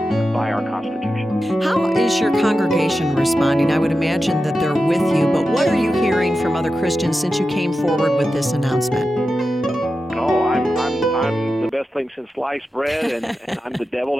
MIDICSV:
0, 0, Header, 1, 2, 480
1, 0, Start_track
1, 0, Key_signature, 3, "major"
1, 0, Tempo, 463320
1, 100, Time_signature, 3, 2, 24, 8
1, 12113, End_track
2, 0, Start_track
2, 0, Title_t, "Steel-string acoustic guitar"
2, 0, Program_c, 0, 25
2, 0, Note_on_c, 0, 66, 87
2, 102, Note_on_c, 0, 45, 64
2, 109, Note_off_c, 0, 66, 0
2, 109, Note_on_c, 0, 61, 73
2, 379, Note_on_c, 0, 59, 40
2, 582, Note_off_c, 0, 59, 0
2, 594, Note_on_c, 0, 59, 41
2, 856, Note_off_c, 0, 59, 0
2, 868, Note_on_c, 0, 59, 48
2, 1055, Note_off_c, 0, 45, 0
2, 1068, Note_on_c, 0, 45, 53
2, 1338, Note_off_c, 0, 45, 0
2, 1343, Note_on_c, 0, 44, 52
2, 1527, Note_off_c, 0, 59, 0
2, 1549, Note_off_c, 0, 44, 0
2, 1549, Note_off_c, 0, 61, 0
2, 1550, Note_on_c, 0, 54, 65
2, 1823, Note_on_c, 0, 64, 84
2, 2026, Note_on_c, 0, 66, 92
2, 2302, Note_on_c, 0, 61, 67
2, 2406, Note_off_c, 0, 64, 0
2, 2419, Note_on_c, 0, 68, 89
2, 2502, Note_off_c, 0, 54, 0
2, 2506, Note_on_c, 0, 56, 54
2, 2516, Note_off_c, 0, 68, 0
2, 2528, Note_on_c, 0, 69, 91
2, 2779, Note_off_c, 0, 56, 0
2, 2790, Note_off_c, 0, 69, 0
2, 2792, Note_on_c, 0, 54, 61
2, 2803, Note_on_c, 0, 71, 117
2, 2884, Note_off_c, 0, 66, 0
2, 2887, Note_off_c, 0, 71, 0
2, 2891, Note_on_c, 0, 69, 84
2, 2966, Note_off_c, 0, 61, 0
2, 2995, Note_off_c, 0, 54, 0
2, 2997, Note_on_c, 0, 40, 72
2, 3000, Note_off_c, 0, 69, 0
2, 3000, Note_on_c, 0, 66, 104
2, 3266, Note_off_c, 0, 66, 0
2, 3282, Note_on_c, 0, 64, 90
2, 3488, Note_on_c, 0, 61, 82
2, 3744, Note_on_c, 0, 52, 58
2, 3751, Note_on_c, 0, 57, 48
2, 3944, Note_off_c, 0, 57, 0
2, 3956, Note_on_c, 0, 57, 42
2, 3961, Note_off_c, 0, 64, 0
2, 4407, Note_off_c, 0, 52, 0
2, 4408, Note_off_c, 0, 57, 0
2, 4418, Note_on_c, 0, 50, 70
2, 4425, Note_on_c, 0, 54, 45
2, 4430, Note_on_c, 0, 57, 45
2, 4434, Note_off_c, 0, 40, 0
2, 4437, Note_on_c, 0, 66, 47
2, 4439, Note_off_c, 0, 61, 0
2, 4700, Note_off_c, 0, 66, 0
2, 4712, Note_on_c, 0, 66, 88
2, 4915, Note_off_c, 0, 66, 0
2, 4923, Note_on_c, 0, 64, 95
2, 5156, Note_off_c, 0, 54, 0
2, 5168, Note_off_c, 0, 57, 0
2, 5169, Note_on_c, 0, 54, 66
2, 5181, Note_on_c, 0, 57, 45
2, 5292, Note_on_c, 0, 62, 90
2, 5390, Note_off_c, 0, 62, 0
2, 5394, Note_on_c, 0, 61, 93
2, 5653, Note_off_c, 0, 61, 0
2, 5657, Note_on_c, 0, 59, 83
2, 5765, Note_off_c, 0, 59, 0
2, 5765, Note_on_c, 0, 61, 76
2, 5772, Note_off_c, 0, 64, 0
2, 5839, Note_off_c, 0, 50, 0
2, 5839, Note_off_c, 0, 54, 0
2, 5845, Note_off_c, 0, 57, 0
2, 5863, Note_on_c, 0, 40, 71
2, 5870, Note_off_c, 0, 61, 0
2, 5871, Note_on_c, 0, 52, 53
2, 5871, Note_on_c, 0, 64, 112
2, 5878, Note_on_c, 0, 56, 51
2, 5884, Note_on_c, 0, 59, 45
2, 6141, Note_off_c, 0, 64, 0
2, 6151, Note_on_c, 0, 66, 101
2, 6335, Note_off_c, 0, 66, 0
2, 6339, Note_on_c, 0, 68, 95
2, 6609, Note_off_c, 0, 52, 0
2, 6615, Note_off_c, 0, 59, 0
2, 6621, Note_on_c, 0, 52, 58
2, 6627, Note_on_c, 0, 59, 52
2, 6829, Note_off_c, 0, 59, 0
2, 6842, Note_on_c, 0, 59, 43
2, 7095, Note_off_c, 0, 68, 0
2, 7107, Note_on_c, 0, 68, 46
2, 7284, Note_off_c, 0, 52, 0
2, 7288, Note_off_c, 0, 56, 0
2, 7288, Note_off_c, 0, 68, 0
2, 7300, Note_on_c, 0, 50, 70
2, 7306, Note_off_c, 0, 40, 0
2, 7307, Note_on_c, 0, 62, 45
2, 7312, Note_off_c, 0, 59, 0
2, 7316, Note_on_c, 0, 65, 46
2, 7571, Note_off_c, 0, 65, 0
2, 7575, Note_on_c, 0, 68, 77
2, 7775, Note_off_c, 0, 68, 0
2, 7779, Note_on_c, 0, 69, 86
2, 8050, Note_off_c, 0, 62, 0
2, 8063, Note_on_c, 0, 62, 62
2, 8161, Note_on_c, 0, 71, 86
2, 8253, Note_off_c, 0, 50, 0
2, 8266, Note_off_c, 0, 71, 0
2, 8266, Note_on_c, 0, 50, 54
2, 8270, Note_on_c, 0, 73, 102
2, 8533, Note_off_c, 0, 73, 0
2, 8538, Note_off_c, 0, 50, 0
2, 8538, Note_on_c, 0, 74, 110
2, 8543, Note_on_c, 0, 49, 60
2, 8639, Note_off_c, 0, 69, 0
2, 8724, Note_off_c, 0, 62, 0
2, 8747, Note_off_c, 0, 74, 0
2, 8750, Note_off_c, 0, 49, 0
2, 8751, Note_on_c, 0, 47, 64
2, 9029, Note_on_c, 0, 66, 75
2, 9232, Note_off_c, 0, 66, 0
2, 9236, Note_on_c, 0, 68, 88
2, 9494, Note_on_c, 0, 59, 66
2, 9607, Note_off_c, 0, 68, 0
2, 9615, Note_on_c, 0, 69, 84
2, 9727, Note_on_c, 0, 71, 97
2, 9978, Note_off_c, 0, 71, 0
2, 9982, Note_on_c, 0, 73, 109
2, 10032, Note_off_c, 0, 73, 0
2, 10036, Note_on_c, 0, 75, 97
2, 10085, Note_off_c, 0, 75, 0
2, 10089, Note_on_c, 0, 73, 92
2, 10159, Note_off_c, 0, 59, 0
2, 10163, Note_off_c, 0, 47, 0
2, 10175, Note_on_c, 0, 40, 62
2, 10190, Note_off_c, 0, 73, 0
2, 10192, Note_off_c, 0, 69, 0
2, 10462, Note_on_c, 0, 64, 84
2, 10653, Note_on_c, 0, 66, 98
2, 10919, Note_off_c, 0, 64, 0
2, 10923, Note_on_c, 0, 59, 67
2, 10932, Note_on_c, 0, 64, 48
2, 11028, Note_off_c, 0, 66, 0
2, 11032, Note_on_c, 0, 68, 89
2, 11143, Note_off_c, 0, 68, 0
2, 11143, Note_on_c, 0, 69, 110
2, 11414, Note_off_c, 0, 69, 0
2, 11419, Note_on_c, 0, 71, 103
2, 11592, Note_off_c, 0, 59, 0
2, 11616, Note_on_c, 0, 45, 76
2, 11618, Note_off_c, 0, 40, 0
2, 11626, Note_off_c, 0, 71, 0
2, 11629, Note_on_c, 0, 69, 107
2, 11892, Note_off_c, 0, 64, 0
2, 11892, Note_on_c, 0, 64, 50
2, 12113, Note_off_c, 0, 45, 0
2, 12113, Note_off_c, 0, 64, 0
2, 12113, Note_off_c, 0, 69, 0
2, 12113, End_track
0, 0, End_of_file